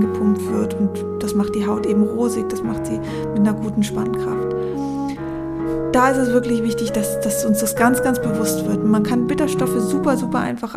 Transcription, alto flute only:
X:1
M:12/8
L:1/8
Q:3/8=46
K:F#mix
V:1 name="Alto flute"
F2 G3 F E D z F2 C | E2 B A c2 B A G F2 D |]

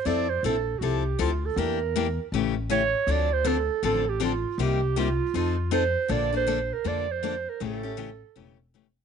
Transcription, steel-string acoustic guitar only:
X:1
M:4/4
L:1/16
Q:"Swing" 1/4=159
K:Bblyd
V:1 name="Steel-string acoustic guitar"
[F,CEA]2 z2 [F,CEA] z3 [F,CEA]2 z2 [F,CEA] z3 | [E,B,DG]2 z2 [E,B,DG] z3 [^C,E,A,^CG]2 z2 [C,E,A,CG] z3 | [D,F,CDA]2 z2 [D,F,CDA] z3 [D,F,CDA]2 z2 [D,F,CDA] z3 | [C,G,B,_EG]2 z2 [C,G,B,EG] z3 [F,CEA]2 z2 [F,CEA] z3 |
[D,F,B,DA]2 [B,DA]2 [D,F,B,DA] z3 [D,F,B,DA]2 z2 [D,F,B,DA] z3 | [^C,E,A,^CG]2 [A,CG]2 [C,E,A,CG] z3 [C,E,A,CG]2 z2 [C,E,A,CG] z3 |]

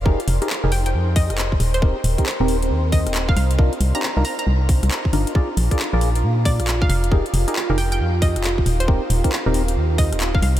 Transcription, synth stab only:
X:1
M:4/4
L:1/16
Q:"Swing 16ths" 1/4=136
K:Eb
V:1 name="Synth stab"
[EGAB] z2 [EGAB] z [EGAB] z8 z2 | [CEGB] z2 [CEGB] z [CEGB]2 z8 z | [DEFB] z2 [DEFG] z [DEFB] z8 [DEFB]2 | [FABd] z2 [FABd] z [FABd]2 z8 z |
[EGAB] z2 [EGAB] z [EGAB] z8 z2 | [CEGB] z2 [CEGB] z [CEGB]2 z8 z |]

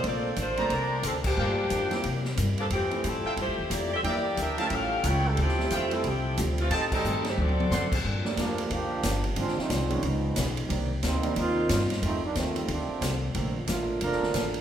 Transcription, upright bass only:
X:1
M:4/4
L:1/8
Q:"Swing" 1/4=180
K:Dm
V:1 name="Upright bass" clef=bass
B,,,2 A,,,2 C,,2 D,,2 | G,,2 F,,2 C,2 G,,2 | F,,2 A,, z (3G,, F,, E,, F,,2 | E,,2 D,,2 A,,,2 ^C,,2 |
D,,2 F,,2 C,,2 D,,2 | A,,2 G,,2 D,,2 ^F,,2 | [K:Gm] G,,2 F,,2 D,,2 G,,,2 | _A,,, z C,,2 ^C,,2 =B,,,2 |
C,,2 D,,2 E,,2 G,,2 | F,, z E,,2 D,, z C,,2 | B,,,2 A,,,2 F,,, z A,,,2 |]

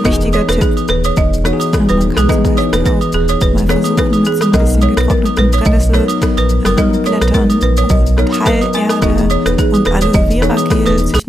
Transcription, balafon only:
X:1
M:4/4
L:1/16
Q:"Swing 16ths" 1/4=107
K:Elyd
V:1 name="Balafon"
d z c B G z B c d z c z2 B z G | d z c B B z G c B z c z B z G z | d z c B A z B c d z c z2 B z A | d z c B A z B c d z c z B z A z |
d z c B G z B c d z c z2 B z G |]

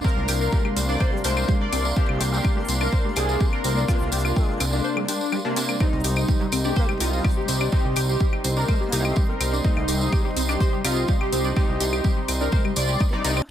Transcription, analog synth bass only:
X:1
M:4/4
L:1/16
Q:1/4=125
K:Cm
V:1 name="Analog synth bass" clef=bass
z C,, C,,2 z2 C,,2 z2 C,,2 z2 C,,2 | z C,, C,,2 z2 C,,2 z2 C,,2 z2 C,,2 | z C,, C,,2 z2 C,,2 z8 | z C,, C,,2 z2 C,,2 z2 C,,2 z2 C,,2 |
z C,, C,,2 z2 C,,2 z2 C,,2 z2 C,,2 | z C,, C,,2 z2 C,,2 z2 C,,2 z2 C,,2 | z C,, C,,2 z2 C,,2 z2 C,,2 z2 C,,2 |]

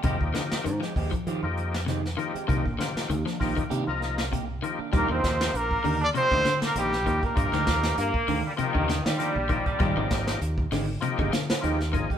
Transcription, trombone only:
X:1
M:4/4
L:1/16
Q:"Swing 16ths" 1/4=98
K:Cm
V:1 name="Trombone"
z16 | z16 | B, C3 B,3 D C3 B, G,3 B,- | B,6- B, z8 z |
z16 |]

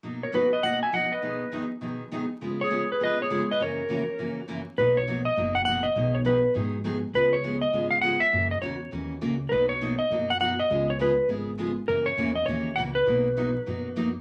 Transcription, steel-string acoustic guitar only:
X:1
M:4/4
L:1/8
Q:"Swing" 1/4=203
K:B
V:1 name="Steel-string acoustic guitar"
[B,,F,A,DF] z [B,,F,A,DF] z [B,,F,A,DF] z [B,,F,A,DF] z | [B,,D,F,B,DG] z [B,,D,F,B,DG] z [B,,D,F,B,DG] z [B,,D,F,B,DG] z | [C,G,B,^EG] z [C,G,B,EG] z [C,G,B,EG] z [C,G,B,EG] z | [F,,C,E,A,CF] z [F,,C,E,A,CF] z [F,,C,E,A,CF] z [F,,C,E,A,CF] z |
[B,,F,A,DF] z [B,,F,A,DF] z [B,,F,A,DF] z [B,,F,A,DF] z | [B,,D,F,B,DG] z [B,,D,F,B,DG] z [B,,D,F,B,DG] z [B,,D,F,B,DG] z | [C,G,B,^EG] z [C,G,B,EG] z [C,G,B,EG] z [C,G,B,EG] z | [C,E,A,CF] z [C,E,A,CF] z [C,E,A,CF] z [C,E,A,CF] z |
[B,,F,A,DF] z [B,,F,A,DF] z [B,,F,A,DF] z [B,,F,A,DF] z | [C,G,B,^EG] z [C,G,B,EG] z [C,G,B,EG] z [C,G,B,EG] z | [C,E,A,CF] z [C,E,A,CF] z [C,E,A,CF] z [C,E,A,CF] z | [B,,F,A,DF] z [B,,F,A,DF] z [B,,F,A,DF] z [B,,F,A,DF] z |]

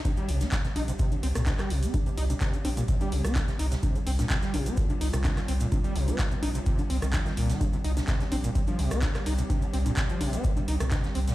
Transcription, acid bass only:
X:1
M:4/4
L:1/16
Q:1/4=127
K:Cm
V:1 name="Acid bass" clef=bass
C, G, C, C C, C, E C, C, E, C B,, C, G, C, C | C, C, E C, C, E, C B,, C, G, C, C C, C, E C, | C, E, C B,, C, G, C, C C, C, E C, C, E, C B,, | C, G, C, C C, C, E C, C, E, C E, F, E, B,, E, |
C, C, E C, C, E, C B,, C, F, C, C C, C, E C, | C, E, C B,, C, F, C, C C, C, E C, C, E, C B,, |]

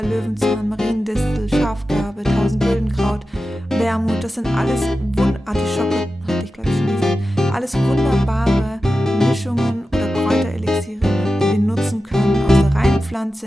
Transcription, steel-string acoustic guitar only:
X:1
M:3/4
L:1/16
Q:"Swing" 1/4=164
K:Fm
V:1 name="Steel-string acoustic guitar"
[A,CFA]2 z2 [A,CFA] z3 [A,CFA] z3 | [=D,F,=B,=DG]2 z2 [D,F,B,DG] z3 [D,F,B,DG] z3 | [C,G,B,=EG]2 z2 [C,G,B,EG] z3 [C,G,B,EG] z3 | [F,CEA]2 z2 [F,CEA] z3 [F,CEA] z3 |
[K:Cphr] [C,G,B,=EG]2 [B,EG]2 [C,G,B,EG] z3 [C,G,B,EG] z3 | [F,CEA]2 [CEA]2 [F,CEA] z3 [F,CEA] z3 | [D,F,B,FG]2 [B,FG]2 [D,F,B,FG] z3 [D,F,B,FG] z3 | [C,G,B,=EG]2 [B,EG]2 [C,G,B,EG] z3 [C,G,B,EG] z3 |
[C,G,B,=EG]2 [B,EG]2 [C,G,B,EG] z3 [C,G,B,EG] z3 | [F,CEA]2 [CEA]2 [F,CEA] z3 [F,CEA] z3 | [=D,F,=B,=DG]2 [B,DG]2 [D,F,B,DG] z3 [D,F,B,DG] z3 | [C,G,B,=EG]2 [B,EG]2 [C,G,B,EG] z3 [C,G,B,EG] z3 |]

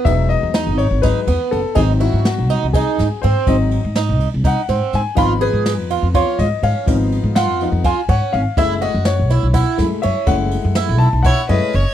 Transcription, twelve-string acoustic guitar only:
X:1
M:7/8
L:1/8
Q:1/4=123
K:G#phr
V:1 name="Twelve-string acoustic guitar"
B, z D2 D B,2 | D F2 D D2 ^B,- | ^B, z D2 D B,2 | ^E G2 E E2 C- |
C z ^E2 E C2 | E F2 E E2 C- | C z E2 E C2 |]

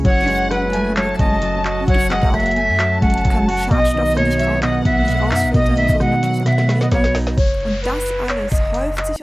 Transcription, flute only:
X:1
M:4/4
L:1/16
Q:1/4=131
K:F#dor
V:1 name="Flute"
c4 B4 c2 d4 d2 | c2 d2 e6 f4 f2 | d4 c4 d2 e4 e2 | d2 e2 f4 e3 d c4 |
c4 B4 c2 d4 d2 |]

